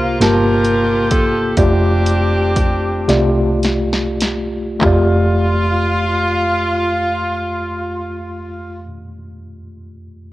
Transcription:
0.00 0.16 C2 medium
0.00 0.16 C3 medium
0.00 0.12 A#3 medium
0.00 0.17 A#3 medium
0.00 0.16 F4 medium
0.00 0.17 F4 medium
0.00 0.13 G4 medium
0.00 0.13 C5 medium
0.20 1.53 G1 medium
0.20 1.49 A#3 medium
0.20 1.49 F4 soft
0.20 1.54 F4 medium
0.20 1.49 G4 soft
0.20 1.54 G4 medium
0.20 1.11 A#4 medium
0.20 1.50 A5 medium
0.20 snare medium
0.20 closed hi-hat medium
0.65 closed hi-hat soft
1.11 1.54 A4 medium
1.11 kick medium
1.11 closed hi-hat medium
1.57 3.04 F1 medium
1.57 2.99 A3 medium
1.57 3.60 C4 soft
1.57 3.60 D4 medium
1.57 2.99 F4 medium
1.57 3.64 G4 medium
1.57 2.99 G4 medium
1.57 3.00 D5 medium
1.57 kick medium
1.57 closed hi-hat medium
2.06 closed hi-hat soft
2.56 kick medium
2.56 closed hi-hat medium
3.08 4.78 C2 medium
3.08 4.71 A3 medium
3.08 4.71 F4 medium
3.08 4.71 G4 medium
3.08 4.72 D5 medium
3.08 snare soft
3.08 closed hi-hat medium
3.63 snare medium
3.63 closed hi-hat soft
3.93 snare medium
4.20 snare medium
4.20 closed hi-hat medium
4.79 8.83 F1 medium
4.79 8.84 F2 medium
4.79 8.80 A3 medium
4.79 8.83 F4 medium
4.79 kick medium
4.79 clap medium
4.79 floor tom medium
4.83 8.84 F4 medium
4.83 8.85 G4 medium
4.83 8.87 D5 medium

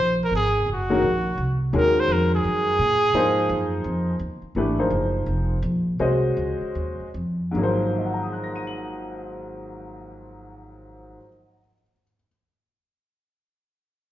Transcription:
0.00 0.31 A#1 medium
0.00 0.17 C5 loud
0.23 0.34 A#4 medium
0.31 0.65 G#1 medium
0.36 0.67 G#4 medium
0.66 1.01 F#1 medium
0.72 1.59 F#4 medium
0.90 1.02 D#3 medium
0.90 1.02 G#3 medium
0.90 1.02 C#4 medium
0.90 1.02 F#4 medium
0.90 1.03 A#4 medium
1.02 1.37 A#1 medium
1.37 1.72 C2 medium
1.73 2.07 D#2 medium
1.73 2.71 D#3 medium
1.73 2.71 G#3 medium
1.73 2.72 C#4 medium
1.73 2.72 F#4 medium
1.73 2.72 A#4 medium
1.77 2.01 A#4 medium
2.00 2.14 C5 medium
2.08 2.43 F2 medium
2.12 2.33 A#4 medium
2.35 4.18 G#4 loud
2.44 2.78 F#2 medium
2.79 3.13 A#2 medium
3.13 3.48 G#2 medium
3.13 4.12 F3 medium
3.13 4.12 A#3 medium
3.13 4.13 D#4 medium
3.13 4.13 G#4 medium
3.13 4.13 C5 medium
3.49 3.84 F#2 medium
3.84 4.19 F2 medium
4.19 4.40 D#2 medium
4.42 muted upright bass stroke soft
4.55 4.90 G#1 medium
4.55 4.76 E3 medium
4.55 4.76 A3 medium
4.55 4.76 D4 medium
4.55 4.76 G4 medium
4.55 4.76 B4 medium
4.79 5.55 F3 medium
4.79 5.55 A#3 soft
4.79 5.55 D#4 soft
4.79 5.55 G#4 soft
4.79 5.55 C5 medium
4.90 5.25 F#1 medium
5.26 5.61 F1 medium
5.62 5.98 A#1 medium
5.99 6.36 C2 medium
5.99 7.06 G#3 medium
5.99 7.06 C#4 medium
5.99 7.06 F#4 medium
5.99 7.06 C5 medium
5.99 7.07 D#5 medium
6.37 6.59 C#2 medium
6.61 muted upright bass stroke soft
6.75 6.98 D#2 medium
7.00 muted upright bass stroke soft
7.14 7.54 F2 medium
7.51 11.14 G#1 medium
7.51 11.15 G#2 medium
7.51 11.17 D#3 medium
7.56 11.19 F#3 medium
7.56 11.22 A#3 medium
7.60 11.24 F3 soft
7.60 11.27 C5 medium
7.98 11.58 D#5 soft
8.06 11.65 F#5 soft
8.14 11.73 A#5 soft
8.23 11.83 D#6 soft
8.33 11.93 F#6 soft
8.44 12.03 A#6 soft
8.56 12.15 D#7 soft
8.67 12.27 F#7 soft

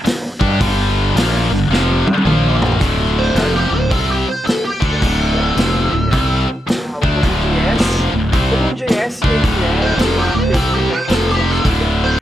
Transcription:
0.05 muted fingered electric bass stroke soft
0.05 muted distorted electric guitar stroke soft
0.05 snare medium
0.05 open hi-hat soft
0.40 0.59 G2 medium
0.40 0.59 G3 medium
0.40 0.60 D4 medium
0.40 0.60 G4 loud
0.40 kick loud
0.60 1.12 G1 medium
0.60 1.15 G2 medium
0.60 1.15 D3 loud
0.60 1.15 G3 loud
0.60 kick loud
0.60 open hi-hat medium
1.15 1.48 A#1 medium
1.15 1.50 A#2 medium
1.15 1.50 F3 medium
1.15 1.50 A#3 loud
1.15 snare loud
1.15 open hi-hat medium
1.50 1.69 G1 medium
1.50 1.67 G2 medium
1.50 1.67 D3 medium
1.70 2.03 F1 medium
1.70 2.05 F2 medium
1.70 2.05 C3 medium
1.70 2.05 F3 loud
1.70 snare medium
2.07 high tom medium
2.18 high tom medium
2.25 2.77 A#1 medium
2.25 2.80 A#2 medium
2.25 2.80 F3 medium
2.25 2.81 A#3 medium
2.25 mid tom medium
2.62 floor tom medium
2.72 floor tom medium
2.80 3.33 D1 medium
2.80 3.35 D2 medium
2.80 3.36 A2 loud
2.80 3.36 D3 loud
2.80 kick medium
2.80 open hi-hat soft
3.19 3.36 C5 medium
3.35 3.68 F1 medium
3.35 3.70 F2 medium
3.35 3.71 C3 medium
3.35 3.71 F3 loud
3.35 3.55 A4 medium
3.35 snare loud
3.35 open hi-hat soft
3.56 3.73 G4 medium
3.71 3.90 D1 medium
3.71 3.87 D2 medium
3.71 3.88 A2 medium
3.71 3.91 C5 medium
3.90 4.24 C2 medium
3.90 4.25 C3 medium
3.90 4.26 G3 medium
3.90 4.26 C4 medium
3.90 4.09 A4 medium
3.90 kick loud
3.90 open hi-hat soft
4.11 4.28 G4 medium
4.29 4.46 C5 medium
4.46 4.64 A4 medium
4.46 muted distorted electric guitar stroke soft
4.46 muted fingered electric bass stroke soft
4.46 snare medium
4.46 open hi-hat soft
4.65 4.84 G4 medium
4.81 5.00 D2 medium
4.81 5.01 D3 medium
4.81 5.01 A3 medium
4.81 5.01 D4 medium
4.81 6.46 A4 medium
4.81 kick medium
5.00 5.53 D1 medium
5.00 5.56 D2 medium
5.00 5.56 A2 medium
5.00 5.56 D3 medium
5.00 kick medium
5.00 open hi-hat soft
5.56 5.90 F1 medium
5.56 5.91 F2 medium
5.56 5.92 C3 medium
5.56 5.92 F3 medium
5.56 snare loud
5.56 open hi-hat soft
5.92 6.11 D1 medium
5.92 6.08 D2 medium
5.92 6.08 A2 medium
6.11 6.46 C2 medium
6.11 6.46 C3 medium
6.11 6.47 G3 medium
6.11 6.47 C4 medium
6.11 kick loud
6.11 open hi-hat soft
6.67 muted distorted electric guitar stroke medium
6.67 muted fingered electric bass stroke soft
6.67 snare medium
6.67 open hi-hat soft
7.02 7.22 D2 medium
7.02 7.22 D3 medium
7.02 7.22 A3 medium
7.02 7.22 D4 medium
7.02 kick medium
7.22 7.74 D1 medium
7.22 7.77 D2 medium
7.22 7.78 A2 medium
7.22 7.78 D3 loud
7.22 kick medium
7.22 open hi-hat soft
7.78 8.11 F1 medium
7.78 8.12 F2 medium
7.78 8.12 C3 medium
7.78 8.13 F3 loud
7.78 snare loud
7.78 open hi-hat soft
8.13 8.32 D1 medium
8.13 8.29 D2 medium
8.13 8.29 A2 medium
8.32 8.66 C2 loud
8.32 8.67 C3 medium
8.32 8.67 G3 medium
8.32 8.68 C4 medium
8.32 kick loud
8.32 open hi-hat soft
8.88 muted distorted electric guitar stroke soft
8.88 muted fingered electric bass stroke soft
8.88 snare medium
8.88 open hi-hat soft
9.22 9.43 D2 medium
9.22 9.42 D3 medium
9.22 9.42 A3 medium
9.22 9.43 D4 medium
9.22 kick medium
9.42 9.95 D1 medium
9.42 9.97 D2 medium
9.42 9.98 A2 medium
9.42 9.98 D3 loud
9.42 kick medium
9.42 open hi-hat soft
9.82 9.99 C5 medium
9.97 10.31 F1 medium
9.97 10.33 F2 medium
9.97 10.33 C3 medium
9.97 10.33 F3 loud
9.97 10.18 A4 medium
9.97 snare medium
9.97 open hi-hat soft
10.19 10.36 G4 medium
10.34 10.53 D1 medium
10.34 10.50 D2 medium
10.34 10.50 A2 medium
10.38 10.55 C5 medium
10.53 10.87 C2 medium
10.53 10.88 C3 medium
10.53 10.89 G3 medium
10.53 10.89 C4 medium
10.53 10.73 A4 medium
10.53 kick loud
10.53 open hi-hat medium
10.75 10.92 G4 medium
10.93 11.10 C5 medium
11.08 11.61 F1 medium
11.08 11.63 F2 medium
11.08 11.64 C3 medium
11.08 11.64 F3 medium
11.08 snare medium
11.08 open hi-hat soft
11.13 11.31 A4 medium
11.31 11.51 G4 medium
11.51 11.67 A4 medium
11.64 12.17 D1 medium
11.64 12.19 D2 medium
11.64 12.19 A2 medium
11.64 12.19 D3 medium
11.64 kick medium
11.64 open hi-hat soft
12.04 12.19 C5 medium

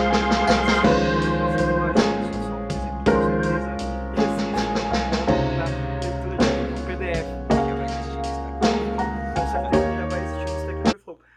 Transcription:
0.00 0.44 C2 medium
0.00 0.86 C#3 medium
0.00 0.83 G#3 medium
0.00 0.86 C4 medium
0.00 0.84 F4 medium
0.00 0.82 G#4 medium
0.00 0.82 C5 medium
0.00 0.86 C5 medium
0.00 0.46 F5 medium
0.00 0.82 F5 medium
0.00 0.82 C6 medium
0.10 0.45 G#5 medium
0.10 snare medium
0.31 snare medium
0.47 0.82 C2 medium
0.47 0.82 F5 medium
0.47 snare medium
0.47 tambourine medium
0.68 snare loud
0.83 1.54 C#2 medium
0.83 1.91 D#3 soft
0.83 1.91 F3 soft
0.83 1.91 F3 medium
0.83 1.85 G#3 medium
0.83 1.85 C#4 medium
0.83 1.85 F4 medium
0.83 0.91 B4 medium
0.83 1.92 C5 medium
0.83 kick loud
0.83 crash medium
0.91 1.89 C5 medium
1.22 closed hi-hat soft
1.58 1.93 C2 medium
1.58 closed hi-hat medium
1.95 2.29 G#1 medium
1.95 2.96 G#3 medium
1.95 2.96 C#4 medium
1.95 2.97 F4 medium
1.95 2.97 G#4 medium
1.95 snare loud
1.95 closed hi-hat medium
2.32 2.71 A#1 medium
2.32 closed hi-hat soft
2.70 3.03 C2 medium
2.70 kick medium
2.70 closed hi-hat medium
3.06 3.76 C#2 loud
3.06 3.56 D#3 medium
3.06 4.14 F3 medium
3.06 3.56 F3 soft
3.06 4.07 G#3 medium
3.06 4.08 C#4 medium
3.06 4.08 F4 medium
3.06 4.08 A#4 medium
3.06 3.57 C5 medium
3.06 kick medium
3.06 closed hi-hat medium
3.43 closed hi-hat soft
3.79 4.14 C2 medium
3.79 closed hi-hat medium
4.17 4.51 G#1 medium
4.17 5.18 G#3 medium
4.17 5.18 C#4 medium
4.17 5.19 F4 medium
4.17 5.19 G#4 medium
4.17 snare soft
4.37 snare soft
4.53 4.88 A#1 medium
4.53 4.88 G#5 medium
4.53 snare medium
4.75 snare medium
4.91 5.25 C2 medium
4.91 5.25 F5 medium
4.91 snare medium
5.12 snare medium
5.27 6.35 C#2 loud
5.27 6.29 C3 medium
5.27 6.35 C#3 medium
5.27 6.29 D#4 medium
5.27 6.29 F4 medium
5.27 6.30 C#5 medium
5.27 kick medium
5.27 crash medium
5.66 closed hi-hat soft
6.02 closed hi-hat medium
6.38 7.15 C#2 medium
6.38 7.47 C#3 medium
6.38 7.40 B3 medium
6.38 7.40 F4 medium
6.38 7.41 G#4 medium
6.38 6.46 C5 medium
6.38 snare medium
6.38 closed hi-hat medium
6.46 7.44 C#5 medium
6.76 closed hi-hat soft
7.14 7.52 B1 medium
7.14 kick medium
7.14 closed hi-hat medium
7.50 9.32 C#2 loud
7.50 8.58 C#3 medium
7.50 8.52 A#3 medium
7.50 8.52 F#4 medium
7.50 8.52 G#4 medium
7.50 7.57 D#5 medium
7.50 kick medium
7.50 closed hi-hat medium
7.57 8.55 F5 medium
7.88 snare soft
7.88 closed hi-hat soft
8.23 closed hi-hat medium
8.61 8.68 G#3 soft
8.61 9.63 F#4 medium
8.61 9.63 G#4 medium
8.61 8.99 F5 medium
8.61 snare medium
8.61 closed hi-hat medium
8.67 9.66 A#3 medium
8.98 9.34 F#5 soft
8.98 9.34 A#5 medium
8.98 closed hi-hat soft
9.36 9.70 C#2 medium
9.36 9.53 F5 medium
9.36 9.54 G#5 medium
9.36 kick medium
9.36 closed hi-hat medium
9.55 9.72 C#5 soft
9.55 9.90 F5 medium
9.72 10.94 D#2 loud
9.72 10.81 D#3 medium
9.72 10.74 A#3 medium
9.72 10.74 D#4 medium
9.72 10.75 G4 medium
9.72 10.75 C#5 medium
9.72 kick medium
9.72 closed hi-hat medium
10.10 closed hi-hat soft
10.47 closed hi-hat medium
10.85 10.94 A#3 medium
10.85 10.94 D#4 medium
10.85 10.91 F4 soft
10.85 10.94 C5 medium
10.85 snare medium
10.85 closed hi-hat medium

